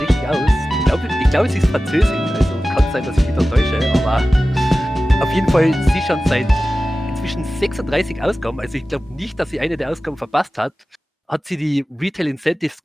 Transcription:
0.08 B1 E3 G#3 D4 E4 F#5, kick, snare, hi-hat pedal
0.32 E3 G#3 D4 E4 G#5, snare
0.47 D2 D3 A3 C4 F#4 A5, kick, snare
0.71 A3 C4 F#4 B5, snare
0.80 snare
0.85 E2 D3 A3 C4 F#4 F#5, kick, snare, hi-hat pedal
1.09 A3 C4 F#4 A5, snare
1.24 F#2 D3 A3 C4 F#4 F#5, kick, snare
1.47 A3 C4 F#4 E5, snare
1.62 G2 D3 A3 C4 F#4 D5, kick, snare, hi-hat pedal
1.86 A3 C4 F#4 F#5, snare
2.01 A2 E3 G3 C#4 E4 E5, kick, snare
2.23 G3 C#4 E4, snare
2.34 snare
2.39 F#2 E3 G3 C#4 E4, kick, snare, hi-hat pedal
2.62 G3 C#4 E4 G#5, snare
2.78 E2 B2 E3 G#3 D4 E4, kick, snare
3.01 E3 G#3 D4 E4, snare
3.16 D#2 E3 G#3 D4 E4, kick, snare, hi-hat pedal
3.40 E3 G#3 D4 E4, snare
3.55 D2 D3 A3 C4 F#4 D5, kick, snare
3.79 A3 C4 F#4 E5, snare
3.94 B1 D3 A3 C4 F#4, snare, hi-hat pedal
4.17 A3 C4 F#4 F#5, snare
4.33 C2 D3 A3 C4 F#4 F#5, kick, snare
4.56 A3 C4 F#4 A5, snare
4.71 B1 D3 A3 C4 F#4, snare, hi-hat pedal
4.95 A3 C4 F#4, snare
5.10 A1 A2 E3 G3 C#4 E4 A5, kick, snare
5.33 G3 C#4 E4, snare
5.48 C#2 A2 E3 G3 C#4 E4, snare, hi-hat pedal
5.71 G3 C#4 E4 F#5, snare
5.87 E2 E3 G#3 D4 E4 G#5, kick, snare
6.11 E3 G#3 D4 E4
6.25 E2 G#2 B2 E3 G#3 D4 E4, snare, hi-hat pedal
6.43 A2
6.49 A1 G3 A5, kick, crash
6.54 B3
6.59 C#4
6.64 E4

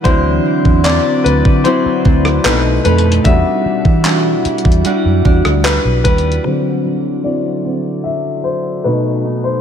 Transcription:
Already playing: G3 D4 E4 F#4 F#5
0.04 D2 D3 F#3 C4 E4 C5 D5, kick, closed hi-hat
0.65 E2, kick
0.84 F#3 C4 E4 D5, clap, closed hi-hat
1.24 D2 B4, closed hi-hat
1.45 D3, kick
1.64 F#3 C4 E4 C5, closed hi-hat
1.86 muted fingered electric bass stroke
2.05 D2 C4, kick
2.25 cross-stick
2.44 B1 B2 A3 C4 D#4 B4, clap
2.84 F2 A3 B4, closed hi-hat
2.98 closed hi-hat
3.12 closed hi-hat
3.24 E2 G3 D4 E4 F#4 D5 E5, kick, closed hi-hat
3.65 muted fingered electric bass stroke
3.85 E3, kick
4.05 G3 D4 F#4, clap, closed hi-hat
4.45 muted fingered electric bass stroke, closed hi-hat
4.58 closed hi-hat
4.65 E2, kick
4.72 closed hi-hat
4.85 G3 D4 F#4, closed hi-hat
5.05 F#2
5.25 E2 D4, kick
5.45 D2, cross-stick
5.64 B4, clap
5.85 B1
6.04 D#2 G3 B4, kick, closed hi-hat
6.18 closed hi-hat
6.32 closed hi-hat
6.44 D3 F#3 C4 C5
6.85 F#3
7.24 F#3 C4 E4 D5
7.65 C4
8.04 F#3 E5
8.44 C5
8.84 B2 A3 D#4 B4
9.25 D#4
9.44 C5

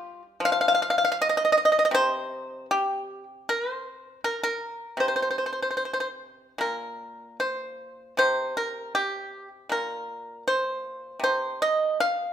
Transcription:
Already playing: G3 F4
0.40 F3
0.45 F5
0.52 F5
0.61 F5
0.68 F5
0.75 F5
0.82 F5
0.90 F5
0.98 F5
1.05 F5
1.12 F5
1.22 D#5
1.29 D#5
1.37 D#5
1.45 D#5
1.52 D#5
1.58 D#5
1.65 D#5
1.72 D#5
1.79 D#5
1.85 D#5
1.91 C3 C5
2.71 G4
3.49 A#4
3.70 C5
4.24 A#4
4.43 A#4
4.97 C3 C5
5.08 C5
5.16 C5
5.22 C5
5.31 C5
5.38 C5
5.46 C5
5.53 C5
5.62 C5
5.71 C5
5.77 C5
5.85 C5
5.93 C5
6.00 C5
6.58 A#2 A#4
7.40 C5
8.17 C3 C5
8.57 A#4
8.95 G4
9.69 A#2 A#4
10.48 C5
11.20 C3
11.24 C5
11.62 D#5
12.00 F5

